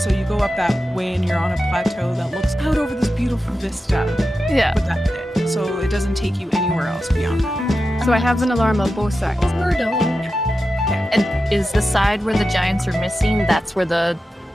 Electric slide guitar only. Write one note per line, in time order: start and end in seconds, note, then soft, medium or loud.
0.00 0.39 D5 medium
0.42 1.26 E5 medium
1.30 1.57 E5 medium
1.59 1.74 F#5 medium
1.76 2.31 E5 medium
2.33 2.73 D5 medium
2.75 3.31 B4 medium
3.92 4.07 A4 medium
4.08 4.20 B4 medium
4.22 4.36 D5 medium
4.40 4.94 E5 medium
4.96 5.08 D5 medium
5.08 5.36 B4 medium
5.39 5.66 A4 medium
5.68 6.23 G4 medium
6.55 6.70 A5 medium
6.71 6.82 E5 medium
6.85 6.99 D5 medium
7.01 7.12 B4 medium
7.15 7.29 A4 medium
7.30 7.41 E4 medium
7.44 7.57 D4 medium
7.59 7.70 B3 medium
7.73 7.99 A3 medium
8.02 9.13 B3 medium
9.75 9.89 E5 loud
9.92 10.03 A5 medium
10.05 10.18 E5 medium
10.19 10.31 E5 medium
10.33 10.47 A5 medium
10.49 10.61 E5 medium
10.62 10.77 E5 loud
10.79 10.90 A5 medium
10.91 11.18 E5 medium
11.20 11.75 E5 loud
12.36 12.92 F#5 loud
12.94 13.22 E5 medium
13.23 13.38 F#5 medium
13.39 13.51 E5 medium
13.53 13.60 D5 loud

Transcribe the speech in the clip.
So you go up that way, and you're on a plateau that looks out over this beautiful vista, Yeah. but that's it. So it doesn't take you anywhere else beyond that. So I have an alarm on both sides. Yeah. And is the side where the giants are missing, that's where the